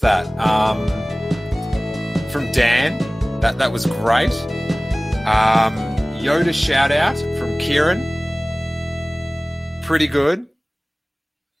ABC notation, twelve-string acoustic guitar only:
X:1
M:4/4
L:1/8
Q:1/4=140
K:Emix
V:1 name="Twelve-string acoustic guitar"
[E,,E,G,B,EG] [G,B,EG] [G,B,EG] [G,B,EG] [E,,E,G,B,EG] [G,B,EG] [G,B,EG] [CEA] | [A,,A,CEA] [CEA] [A,CEA] [CEA] [A,,A,CEA] [CEA] [A,CEA] [CEA] | [B,^DFc] [DFc] [B,DFc] [DFc] [E,B,EGB] [EGB] [B,EGB] [EGB] | [=G,A,D=GB] [DGB] [A,DGB] [DGB] [D,A,DEF] [DEF] [A,DEF] [E,,E,^G,B,E^G]- |
[E,,E,G,B,EG]8- | [E,,E,G,B,EG]8 |]